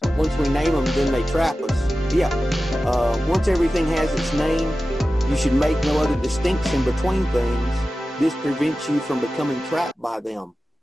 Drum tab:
CC |----------------|----------------|----------------|----------------|
HH |x-x-x-x-x-x-x-x-|x-x-x-x-x-x-x-x-|x-x-x-x-x-x-x-x-|x-x-x-x-x-x-x-x-|
SD |--------o-------|--------o-------|--------o-------|--------o-------|
FT |----------------|----------------|----------------|----------------|
BD |o---------------|o----------o----|o---------------|o----------o----|

CC |x---------------|----------------|
HH |----------------|----------------|
SD |o---------------|----------------|
FT |o---------------|----------------|
BD |----------------|----------------|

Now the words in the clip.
Once we name them, then they trap us. Yeah. Uh, once everything has its name, you should make no other distinction between things. This prevents you from becoming trapped by them,